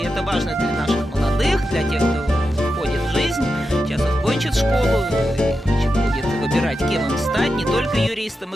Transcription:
0.02 G1 D3 F3 A#3 D4 G4 G5
0.32 D3 F3 A#3 D4 G4 G5
0.49 F5
0.58 D2 D3 F3 A#3 D4 G4
0.87 D3 F3 A#3 D4 G4 D5
1.14 G1 D3 F3 A#3 D4 G4 D5
1.43 D3 F3 A#3 D4 G4 G5
1.71 D2 D3 F3 A#3 D4 G4 G5
1.89 F5
1.99 D3 F3 A#3 D4 G4
2.27 D2 D3 F3 C4 D4 A4 D5
2.57 D3 F3 C4 D4 A4 D5
2.84 A1 D3 F3 C4 D4 A4 G5
3.14 D3 F3 C4 D4 A4 G5
3.30 F5
3.41 D2 D3 F3 C4 D4 A4
3.69 D2 D3 F3 C4 D4 A4 D5
3.97 C2 D3 F3 C4 D4 A4 D5
4.25 A#1 D3 F3 C4 D4 A4 G5
4.52 A1 E3 G3 C#4 E4 G5
4.56 A4
4.71 F5
4.83 E3 G3 C#4 E4 A4
5.10 E1 E3 G3 C#4 E4 A4 E5
5.38 E3 G3 C#4 E4 A4
5.65 G1 D3 F3 A#3 D4 G4 A#5
5.83 D5
5.94 D3 F3 A#3 D4 G4 F5
6.13 A5
6.23 D2 D3 F3 A#3 D4 G4 A#5
6.40 A5
6.51 D3 F3 A#3 D4 G4 A#5
6.68 G5
6.79 D2 D3 F3 C4 D4 A4 F5
6.96 E5
7.08 D3 F3 C4 D4 A4 D5
7.24 C5
7.36 G1 D3 F3 A#3 D4 G4 A#4
7.52 B4
7.65 D3 F3 A#3 D4 G4 C5
7.81 D5
7.93 A1 E3 G3 C#4 E4 A4 C#5

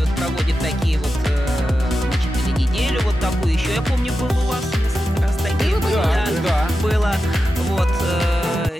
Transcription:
Already playing: C3 E3 G3 E4 G4
0.06 G3, closed hi-hat
0.17 C2 C4, clap, open hi-hat
0.28 C2 E4, closed hi-hat
0.39 G4, kick, clap, closed hi-hat
0.50 C2 E4, closed hi-hat
0.60 C2 C4, open hi-hat
0.71 C2 G3, closed hi-hat
0.82 B2 D#3 F#3 D#4 F#4, kick, closed hi-hat
0.93 F#3, closed hi-hat
1.04 B1 B3, open hi-hat
1.15 B1 D#4, closed hi-hat
1.26 F#4, kick, clap, closed hi-hat
1.36 D#4, closed hi-hat
1.47 B1 B3, open hi-hat
1.58 B1 F#3, closed hi-hat
1.69 D#3, kick, closed hi-hat
1.80 F#3, closed hi-hat
1.91 B1 B3, open hi-hat
2.02 B1 B4, closed hi-hat
2.12 F#4, kick, clap, closed hi-hat
2.23 B1 D#4, closed hi-hat
2.34 B1 B3, open hi-hat
2.45 B1 F#3, closed hi-hat
2.56 D#3, kick, closed hi-hat
2.67 F#3, closed hi-hat
2.78 B1 B3, open hi-hat
2.88 B1 D#4, closed hi-hat
2.99 F#4, kick, clap, closed hi-hat
3.10 D#4, closed hi-hat
3.21 B1 B3, open hi-hat
3.32 B1 F#3, closed hi-hat
3.43 D#3, kick, closed hi-hat
3.54 F#3, closed hi-hat
3.65 B1 D#4, clap, open hi-hat
3.76 B1 D#3, closed hi-hat
3.86 B3, kick, clap, closed hi-hat
3.97 B1 B4, closed hi-hat
4.08 B1 B3, open hi-hat
4.19 B1 B3, closed hi-hat
4.30 B2 E3 G3 E4 G4, kick, closed hi-hat, crash, shaker
4.41 G3, closed hi-hat
4.52 E2 B3, open hi-hat, shaker
4.62 E2 E4, closed hi-hat, shaker
4.73 G4, kick, clap, closed hi-hat, shaker
4.84 E4, closed hi-hat, shaker
4.95 E2 B3 G4, open hi-hat, shaker
5.06 E2 G3, closed hi-hat, shaker
5.17 E3, kick, closed hi-hat, shaker
5.28 G3, closed hi-hat
5.39 E2 B3, open hi-hat, shaker
5.50 E2 G4, closed hi-hat, shaker
5.60 G4, kick, clap, closed hi-hat, shaker
5.71 E2 E4, closed hi-hat, shaker
5.82 E2 B3 A4, open hi-hat, shaker
5.93 E2 G3, closed hi-hat, shaker
6.04 E3, kick, closed hi-hat, shaker
6.15 G3, closed hi-hat
6.26 E2 B3, open hi-hat, shaker
6.36 E2 E4, closed hi-hat, shaker
6.47 G4, kick, clap, closed hi-hat, shaker
6.58 E4, closed hi-hat, shaker
6.69 E2 B3, open hi-hat, shaker
6.80 E2 G3, closed hi-hat, shaker
6.90 E3, kick, closed hi-hat, shaker
7.02 G3, closed hi-hat
7.13 E2 B3, clap, open hi-hat, shaker
7.23 E2 E4, closed hi-hat, shaker
7.34 G4, kick, clap, closed hi-hat, shaker
7.45 E2 E4, closed hi-hat, shaker
7.56 E2 B3, open hi-hat, shaker
7.67 E2 G3, closed hi-hat, shaker
7.77 E3 B4, kick, closed hi-hat, shaker
7.89 G3, closed hi-hat
8.00 E2 B3, open hi-hat, shaker
8.10 E2 E4, closed hi-hat, shaker
8.21 G4, kick, clap, closed hi-hat, shaker
8.31 E4, closed hi-hat, shaker
8.43 E2 B3 A4, open hi-hat, shaker
8.54 E2 G3, closed hi-hat, shaker
8.65 E3, kick, closed hi-hat, shaker

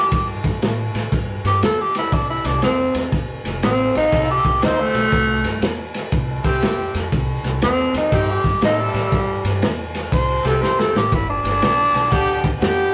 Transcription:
Already playing: E2 G4
0.12 G2, kick, snare, ride
0.44 G2, kick, snare, ride
0.62 A2, snare, ride
0.94 A2, snare, ride
1.12 G2, kick, snare, ride
1.44 G2 G4, snare, ride
1.62 E2 A4, snare, ride
1.81 G4
1.95 E4, snare, ride
2.12 C2 D4, kick, snare, ride
2.30 E4
2.44 C2 D4, snare, ride
2.62 C4, snare, ride
2.94 E2, snare, ride
3.12 F1, kick, snare, ride
3.44 F1, snare, ride
3.62 A1 C4, snare, ride
3.95 A1 D#4, snare, ride
4.11 C2 C4 F4 A4, kick, snare, ride
4.31 G4
4.45 C2, kick, snare, ride
4.61 D2 C4 D#4 F4 C5, snare, ride
4.81 A3
4.94 B1, snare, ride
5.12 C2, kick, snare, ride
5.43 G2, snare, ride
5.61 E2, snare, ride
5.94 snare, ride
6.12 C2, kick, snare, ride
6.43 C2 C4 E4 G4, kick, snare, ride
6.62 F2, snare, ride
6.94 F2, snare, ride
7.12 C2, kick, snare, ride
7.43 C2, snare, ride
7.62 E2 C4, snare, ride
7.93 E2, snare, ride
7.98 D#4
8.11 G2 C4 E4 G4, kick, snare, ride
8.31 G4
8.44 G2, kick, snare, ride
8.61 A2 C4 E4 A4, snare, ride
8.65 D#4
8.80 G3
8.93 A2, snare, ride
9.12 G2, kick, snare, ride
9.44 G2, snare, ride
9.62 E2, snare, ride
9.95 snare, ride
10.12 C2 C5, kick, snare, ride
10.43 C2 C4 E4 G4, snare, ride
10.47 A4
10.61 F2 C5, snare
10.80 A4, snare
10.93 A1 G4, snare
11.12 G1 E4, kick, snare, ride
11.30 D4
11.44 G1, snare, ride
11.61 B1, snare, ride
11.94 B1, snare, ride
12.10 D2 B3 D4 G4, kick, snare, ride
12.44 D2, kick, snare, ride
12.60 F2 B3 D4 G4, snare, ride

